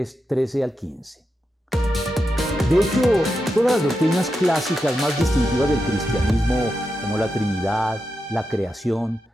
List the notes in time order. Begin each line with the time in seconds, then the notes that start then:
1.73 D3 G3 A#3 G4 A#4 D5, kick, snare, closed hi-hat, riser, shekere
1.84 G3, closed hi-hat
1.95 G1 G3, open hi-hat, shekere
2.06 G1 D3 G3 A#3 G4 A#4 D5, closed hi-hat, shekere
2.16 G3, kick, closed hi-hat, shekere
2.27 D3 G3 A#3 D4 G4, closed hi-hat
2.38 G1 F#3 D#4 A#4 C5, snare, open hi-hat, shekere
2.49 G1 D3 G3 A#3 D4 G4, closed hi-hat, shekere
2.60 G4, kick, snare, closed hi-hat, shekere
2.70 G3 D#4 C5, closed hi-hat, shekere
2.82 C2 C3 G3 A#3 D#4, open hi-hat, shekere
2.92 C2 G3, snare, closed hi-hat, shekere
3.03 C3 G3 A#3 D#4 G4 A#4 C5, kick, closed hi-hat, shekere
3.14 C2 G4, closed hi-hat, shekere
3.25 C2 C3 F#3 G3 A#3 C4 D#4 A4, snare, open hi-hat, shekere
3.36 C2 G3, closed hi-hat, shekere
3.47 C3 D#3 G3 A3 D#4, kick, snare, closed hi-hat, shekere
3.58 G3, closed hi-hat
3.69 A1 G3 A4, snare, open hi-hat, shekere
3.79 A1 C3 D#3 G3 A3 D#4, closed hi-hat, shekere
3.90 G3 C4 A4, kick, snare, closed hi-hat, shekere
4.01 C3 D#3 A3 D4 D#4, closed hi-hat
4.12 A1 F#3, snare, open hi-hat, shekere
4.23 A1 C3 D#3 A3 D4 D#4, closed hi-hat, shekere
4.34 F#4 A4, kick, snare, closed hi-hat, shekere
4.45 F#3, snare, closed hi-hat, shekere
4.56 D2 C3 F#3 A3 D4, snare, open hi-hat, shekere
4.67 D2 F#3 F#4 D5, snare, closed hi-hat, shekere
4.77 C3 F#3 A3 D4, kick, snare, closed hi-hat, shekere
4.88 D2 F#4, snare, closed hi-hat, shekere
4.99 D2 C3 F#3 A3 D4 D5 F#5, snare, open hi-hat, shekere
5.10 D2 F#3, snare, closed hi-hat, shekere
5.21 G1 D3 G3 A#3 G4 A#4 G5, kick, crash, impact
6.08 mid tom
6.19 floor tom
6.30 kick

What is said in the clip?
13 al 15. De hecho, todas las doctrinas clásicas más distintivas del cristianismo, como la Trinidad, la creación,